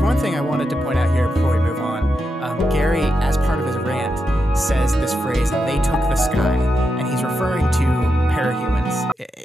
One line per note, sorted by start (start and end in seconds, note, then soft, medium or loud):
0.00 0.19 C#2 loud
0.00 2.55 C#3 medium
0.00 2.70 C#3 medium
0.00 0.52 B3 medium
0.00 2.56 B3 medium
0.00 1.35 D#4 medium
0.00 2.58 E4 medium
0.00 2.35 G#4 medium
0.00 2.57 B4 medium
0.00 6.31 C#5 medium
0.00 2.57 D#5 medium
0.00 2.57 C#6 medium
0.10 0.93 E3 medium
0.52 1.76 B3 medium
0.77 0.84 E2 soft
0.94 1.26 E2 medium
0.94 2.18 E3 medium
1.35 1.68 E2 loud
1.35 3.02 D#4 medium
1.77 2.70 B3 medium
2.02 2.15 C#2 medium
2.19 3.05 E3 medium
2.58 2.93 F#1 medium
2.58 3.01 F#2 medium
2.58 5.47 F#3 medium
2.58 5.47 E4 medium
2.58 5.48 G#4 medium
2.58 6.31 A#4 medium
2.58 5.49 A#4 medium
2.58 6.31 G#5 medium
2.58 9.12 D#6 medium
2.63 5.49 D#5 medium
3.02 3.53 F#1 loud
3.02 6.35 F#2 medium
3.02 4.68 D#4 medium
3.43 4.26 E3 medium
3.85 5.10 A#3 medium
4.10 4.17 G#1 soft
4.27 4.59 G#1 medium
4.27 5.50 E3 medium
4.69 5.01 A#1 loud
4.69 4.93 C#4 medium
4.93 5.92 D#4 medium
5.10 5.34 G#3 medium
5.34 5.48 G#1 medium
5.34 6.45 A#3 soft
5.52 6.45 E3 medium
5.52 5.92 C#5 soft
5.52 5.91 E5 medium
5.77 5.90 F#1 medium
5.94 6.26 F#1 medium
5.94 6.35 D#4 medium
5.94 6.17 E5 medium
5.94 6.16 G#5 medium
6.18 6.43 D#5 medium
6.18 6.57 F#5 medium
6.33 6.86 B1 loud
6.33 9.12 B2 medium
6.33 9.12 F#3 medium
6.33 8.01 D#4 medium
6.33 9.12 A4 medium
6.33 9.12 B4 medium
6.33 9.12 F#5 medium
6.33 9.12 A5 medium
6.38 6.44 C#5 medium
6.44 8.44 D#5 medium
6.77 7.59 F#3 medium
7.18 8.42 A3 medium
7.43 7.50 D#2 soft
7.60 7.93 D#2 medium
7.60 8.84 F#3 medium
8.02 8.34 D#2 loud
8.02 9.12 D#4 medium
8.43 9.12 A3 medium
8.68 8.81 B1 medium
8.85 9.12 F#3 medium